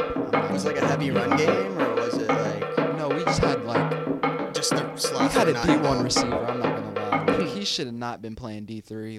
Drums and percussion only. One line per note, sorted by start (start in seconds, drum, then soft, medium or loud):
0.00 cowbell medium
0.00 djembe slap soft
0.16 bombo low loud
0.16 djembe bass medium
0.33 bombo rim medium
0.33 cowbell medium
0.33 djembe slap medium
0.33 high conga medium
0.33 djembe tone medium
0.50 low conga medium
0.66 cowbell soft
0.82 bombo low loud
0.82 cowbell medium
0.82 djembe slap medium
0.82 djembe tone medium
0.82 high conga medium
0.82 djembe bass medium
1.00 bombo rim soft
1.16 cowbell medium
1.31 bombo rim medium
1.31 djembe slap medium
1.31 high conga medium
1.31 djembe tone medium
1.47 bombo low loud
1.47 cowbell medium
1.47 low conga medium
1.47 djembe bass medium
1.64 djembe slap soft
1.79 bombo rim soft
1.79 cowbell medium
1.79 djembe slap medium
1.79 djembe tone medium
1.96 cowbell medium
1.96 djembe slap soft
2.13 bombo low loud
2.13 djembe bass medium
2.29 bombo rim medium
2.29 cowbell medium
2.29 djembe slap medium
2.29 high conga medium
2.29 djembe tone medium
2.45 low conga medium
2.62 cowbell soft
2.77 cowbell medium
2.77 djembe slap medium
2.77 high conga medium
2.77 djembe tone medium
2.77 djembe bass medium
2.94 bombo rim soft
3.10 cowbell medium
3.10 high conga soft
3.26 bombo rim medium
3.26 djembe slap medium
3.26 high conga medium
3.26 djembe tone medium
3.42 bombo low loud
3.42 cowbell medium
3.42 low conga medium
3.42 djembe bass medium
3.59 djembe slap soft
3.75 bombo rim soft
3.75 cowbell medium
3.75 djembe slap medium
3.75 djembe tone medium
3.75 high conga medium
3.91 cowbell soft
3.91 djembe slap soft
4.07 bombo low loud
4.07 djembe bass medium
4.23 bombo rim medium
4.23 cowbell medium
4.23 djembe slap medium
4.23 high conga medium
4.23 djembe tone medium
4.39 low conga medium
4.56 cowbell soft
4.71 bombo low loud
4.71 cowbell soft
4.71 djembe slap medium
4.71 djembe tone medium
4.71 high conga medium
4.71 djembe bass medium
4.88 bombo rim soft
5.04 cowbell soft
5.04 high conga soft
5.19 bombo rim medium
5.19 djembe slap medium
5.19 high conga medium
5.19 djembe tone medium
5.35 bombo rim soft
5.35 bombo low medium
5.35 cowbell medium
5.35 djembe slap soft
5.35 high conga soft
5.35 low conga medium
5.35 djembe bass medium
5.52 djembe slap soft
5.52 high conga soft
5.68 bombo rim soft
5.68 cowbell soft
5.68 djembe slap medium
5.68 high conga loud
5.68 djembe tone medium
5.84 bombo rim soft
5.84 cowbell soft
5.84 djembe slap soft
5.99 bombo low loud
5.99 djembe bass medium
6.16 bombo rim medium
6.16 cowbell soft
6.16 djembe slap medium
6.16 high conga medium
6.16 djembe tone medium
6.32 djembe slap soft
6.32 low conga medium
6.48 bombo rim soft
6.48 cowbell soft
6.64 bombo rim soft
6.64 bombo low loud
6.64 cowbell soft
6.64 djembe slap medium
6.64 high conga medium
6.64 djembe tone medium
6.64 djembe bass medium
6.80 djembe slap soft
6.80 high conga soft
6.96 cowbell soft
6.96 high conga soft
7.12 bombo rim medium
7.12 djembe slap medium
7.12 high conga medium
7.12 djembe tone medium
7.28 bombo low medium
7.28 cowbell medium
7.28 low conga medium
7.28 djembe bass medium